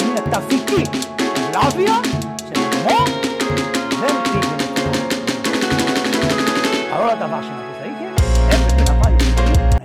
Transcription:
0.00 F#1 A3 E4 F#4 G#4 C#5 E5 G#5
0.17 closed hi-hat
0.26 high conga
0.34 closed hi-hat
0.51 A1, snare, closed hi-hat
0.68 snare, closed hi-hat
0.77 high conga
0.85 closed hi-hat
0.94 snare
1.02 closed hi-hat
1.19 A3 E4 F#4 G#4 C#5, snare, closed hi-hat
1.35 F#1 A3 E4 F#4 G#4 C#5, snare, closed hi-hat
1.53 closed hi-hat
1.62 snare, high conga
1.71 closed hi-hat
1.87 snare, closed hi-hat
2.05 snare, closed hi-hat
2.13 high conga
2.22 C#2, closed hi-hat
2.39 closed hi-hat
2.55 C#2 A3 E4 F#4 G#4 C#5, snare, closed hi-hat
2.65 F#1
2.71 A#1 A#3 C#4 F4 G#4 C5 A#5, snare, closed hi-hat
2.90 A#4, snare, closed hi-hat
2.99 high conga
3.07 snare, closed hi-hat
3.24 C#2, snare, closed hi-hat
3.39 A#1 A#3 C#4 F4 G#4 C5, snare, closed hi-hat
3.50 high conga
3.58 snare, closed hi-hat
3.75 F4, snare, closed hi-hat
3.92 C#4, snare, closed hi-hat
4.07 A#3 C#4 F4 G#4 C5, snare, closed hi-hat
4.26 snare, closed hi-hat
4.34 high conga
4.43 snare, closed hi-hat
4.60 C#2, snare, closed hi-hat
4.76 A#3 C#4 F4 G#4 C5, snare, closed hi-hat
4.86 high conga
4.94 snare, closed hi-hat
5.11 snare, closed hi-hat
5.28 snare, closed hi-hat
5.44 A3 C#4 E4 F#4 G#4 B4 E5 G#5, snare, closed hi-hat
5.54 snare
5.62 F#4, snare, closed hi-hat
5.71 snare, high conga
5.78 A3 C#4 E4 G#4 B4, snare, closed hi-hat
5.88 snare
5.97 snare, closed hi-hat
6.05 snare
6.12 A3 C#4 E4 G#4 B4, snare, closed hi-hat
6.22 snare, high conga
6.30 G#4, snare, closed hi-hat
6.39 snare
6.46 A3 C#4 E4 G#4 B4, snare, closed hi-hat
6.56 snare
6.65 A4, snare, closed hi-hat
6.73 snare
8.16 A#1 A#3 C#4 F4 G#4 C5 A#5, kick, closed hi-hat, crash
8.35 closed hi-hat
8.52 snare, closed hi-hat
8.69 C#2, closed hi-hat
8.78 snare
8.86 A#1, closed hi-hat
9.03 kick, closed hi-hat
9.21 snare, closed hi-hat
9.37 A#3 C#4 F4 G#4 C5, closed hi-hat
9.46 snare
9.53 A#1 A#3 C#4 F4 G#4 C5, kick, closed hi-hat
9.71 kick, closed hi-hat

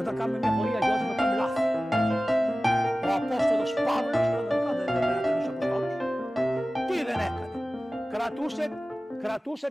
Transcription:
0.08 C3
0.25 C4
0.43 A2 A5
0.63 C5
0.82 C4 G5
1.00 A#3
1.18 C4 F5
1.38 C5
1.56 C4 E5
1.74 E3
1.92 A2 F5
2.10 C5
2.28 C4 E5
2.48 A#3
2.64 A#2 G5
2.84 A#4
3.03 D4 F5
3.22 C4
3.39 D4 E5
3.60 A#4
3.77 D4 D5
3.95 A#3
4.13 A#2 E5
4.33 A#4
4.51 D4 D5
4.71 C4
4.88 B2 F5
4.96 E5
5.02 F5
5.07 G4
5.24 D4 E5
5.44 C4
5.62 C3 D5
5.83 F4
6.00 C4 C5
6.19 A#3
6.36 C3 E5
6.56 A#4
6.75 C4 G5
6.95 A#3
7.15 F2 G5
7.36 A4
7.54 C4
7.74 A#3
7.92 C4 F5
8.13 A4
8.32 C4
8.52 A3
8.72 F4
8.90 A4
9.10 C4
9.29 A3

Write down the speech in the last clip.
όταν κάνουμε μια πορεία αγιότητος πρέπει να κάνουμε λάθη. Ο Απόστολος Παύλος κανονικά δεν έπρεπε να ήταν μέσα Αποστόλους. Τι δεν έκανε. Κρατούσε, κρατούσε